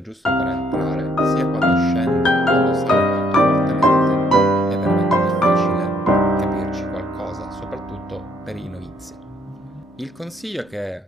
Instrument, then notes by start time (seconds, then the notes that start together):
grand piano
0.25 C2 F5 F6
0.73 D#3 C4 G4
1.17 D#3 C4 G4 D#5 D#6
1.62 F2 F5 F6
2.06 C3 C4 G#4
2.25 G5 G6
2.47 C3 C4 G#4 F5 F6
2.89 G2 D#5 D#6
3.34 D#3 C4 G4 D5 D6
3.83 D#3 C4 G4 C5 C6
4.31 G2 B4 B5
4.85 F3 D4 G4
5.11 C5 C6
5.42 F3 D4 G4 D5 D6
6.06 C2 G2 G3 C4 D#4 G4 C6